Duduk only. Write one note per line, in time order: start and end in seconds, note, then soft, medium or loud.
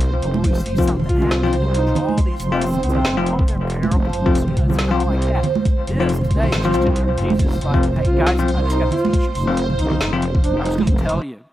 1.09 1.43 F4 medium
1.74 2.18 D#4 medium
2.61 2.81 C4 medium
2.83 3.45 C4 medium
8.05 8.39 F4 medium
8.70 8.91 D#4 medium
8.92 9.26 F4 medium
9.79 10.13 D#4 medium
10.44 10.78 D#4 medium